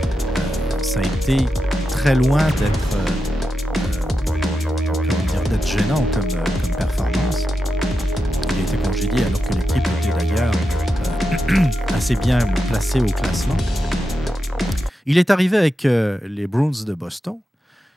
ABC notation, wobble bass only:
X:1
M:4/4
L:1/8
Q:1/4=177
K:Ebm
V:1 name="Wobble bass" clef=bass
z4 E,,,4- | E,,, G,,,2 G,,,3 z2 | z4 E,,,4- | E,,, E,,4- E,, E,,2 |
z4 E,,,4- | E,,, B,,,2 G,,,3 F,,,2 | z4 E,,,4- | E,,, E,,4- E,, E,,2 |
z4 E,,,4- | E,,, G,,,2 G,,,3 z2 | z4 E,,,4 |]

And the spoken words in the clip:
ça a été très loin d'être comment dire, d'être gênant comme, euh, comme performance. Il a été congédié alors que l'équipe était d'ailleurs euh, assez bien placée au classement. Il est arrivé avec euh, les Bruins de Boston